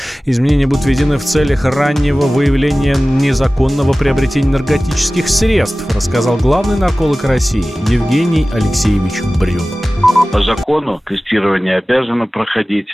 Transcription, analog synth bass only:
0.74 0.83 F1 loud
0.87 0.95 F1 medium
1.36 1.44 F1 medium
1.47 1.57 D#2 medium
1.61 1.69 F2 medium
2.10 2.18 F2 medium
2.70 2.80 F1 loud
2.84 2.92 F1 medium
3.33 3.41 F1 medium
3.58 3.66 C2 loud
3.82 3.90 F2 medium
4.07 4.15 F1 medium
4.18 4.27 G#1 medium
4.67 4.77 F1 loud
4.81 4.89 F1 medium
5.30 5.38 F1 medium
5.41 5.50 D#2 medium
5.54 5.62 F2 medium
6.04 6.11 F2 loud
6.64 6.73 F1 loud
6.77 6.85 F1 medium
7.26 7.34 F1 medium
7.51 7.59 C2 medium
7.76 7.84 F2 medium
7.87 7.96 D2 loud
8.61 8.70 G1 loud
8.74 8.82 G1 medium
9.23 9.31 G1 medium
9.34 9.44 F2 medium
9.48 9.56 G2 medium
9.97 10.05 G2 medium
10.57 10.63 G1 loud

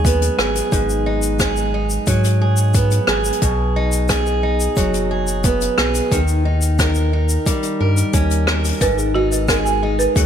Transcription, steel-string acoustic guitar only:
0.00 0.71 G#2 medium
0.00 2.07 F#3 medium
0.00 1.06 D#4 medium
0.00 0.38 G#4 medium
0.05 2.74 B3 medium
0.38 1.40 G#4 medium
0.72 3.42 G#2 medium
1.06 1.74 D#4 medium
1.40 2.41 G#4 medium
1.74 3.76 D#4 medium
2.07 4.12 F#3 medium
2.41 3.08 G#4 medium
2.75 5.45 B3 medium
3.09 4.09 G#4 medium
3.43 6.12 B2 medium
3.76 4.43 D#4 medium
4.09 5.10 G#4 medium
4.43 6.45 D#4 medium
4.77 6.19 F#3 medium
5.11 5.77 G#4 medium
5.45 6.19 B3 medium
5.78 6.19 G#4 medium
6.12 9.62 D#3 medium
6.45 7.13 D#4 medium
6.79 7.79 A#4 medium
7.13 9.15 D#4 medium
7.47 8.88 G3 medium
7.80 8.46 A#4 medium
8.14 8.88 C#4 medium
8.48 8.88 A#4 medium
8.81 10.26 G#2 medium
9.15 9.82 D#4 medium
9.49 10.26 G#4 medium
9.83 10.26 D#4 medium
10.17 10.26 F#3 medium

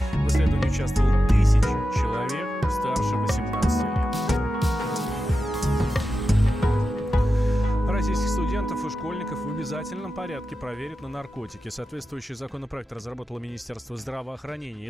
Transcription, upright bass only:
0.13 0.42 C#2 loud
0.46 0.93 F#1 medium
0.96 1.25 F#1 medium
1.29 1.59 G#1 loud
1.63 1.78 B1 loud
2.96 3.60 G#1 medium
3.63 3.78 D#2 loud
4.29 4.44 B1 loud
5.63 5.78 C#2 medium
5.80 6.26 B1 medium
6.29 6.44 G#1 loud
6.63 6.82 G#1 loud
7.13 8.59 G#1 medium

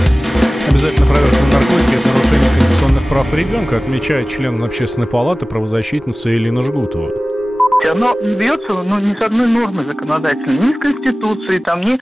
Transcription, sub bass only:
0.06 0.15 C2 loud
0.34 0.41 C2 medium
0.97 1.50 C2 medium
1.51 1.60 C2 loud
1.79 1.87 C2 medium
2.24 2.53 C2 loud
2.52 2.80 F2 medium
2.79 2.90 A#1 medium
2.89 2.96 G1 medium

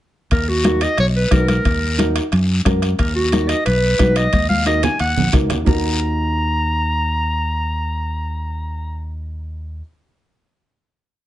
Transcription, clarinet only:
0.32 0.50 A#4 medium
0.49 0.84 F#4 medium
0.83 0.99 D#5 medium
1.00 1.07 C#5 loud
1.16 1.34 B4 medium
1.32 1.48 A#4 medium
1.49 2.12 A#4 medium
2.99 3.14 A#4 medium
3.15 3.50 F#4 medium
3.49 3.65 D#5 medium
3.65 4.18 B4 loud
4.17 4.49 D#5 medium
4.49 4.65 F5 medium
4.67 4.82 D#5 medium
4.84 4.99 G#5 medium
5.00 5.31 F#5 medium
5.67 9.11 A#5 medium

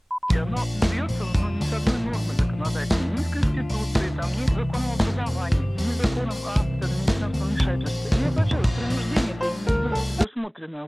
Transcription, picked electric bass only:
0.30 0.53 A#1 loud
0.56 0.78 A#1 loud
0.82 1.10 F2 medium
1.09 1.31 A#1 medium
1.35 1.57 F2 medium
1.61 1.83 D2 medium
1.87 2.09 A#1 medium
2.13 2.35 A1 medium
2.39 2.61 A#1 loud
2.66 2.88 A#1 medium
2.91 3.13 F2 medium
3.18 3.40 E2 medium
3.43 3.65 D2 medium
3.70 3.92 C2 medium
3.95 4.18 D2 medium
4.22 4.44 C2 medium
4.48 4.70 C2 loud
4.74 4.96 C2 loud
5.00 5.22 G1 medium
5.27 5.48 E1 medium
5.52 5.74 G1 medium
5.78 6.00 E2 medium
6.04 6.31 C2 medium
6.31 6.52 A#1 medium
6.56 6.78 C2 loud
6.82 7.04 C2 medium
7.08 7.30 G1 medium
7.34 7.56 D2 medium
7.60 7.82 C2 medium
7.86 8.08 A#1 medium
8.12 8.34 C2 medium
8.38 8.60 A#1 medium
8.64 8.86 A#1 loud
8.90 9.65 A#1 medium
9.69 9.91 D2 medium
9.95 10.25 C2 medium

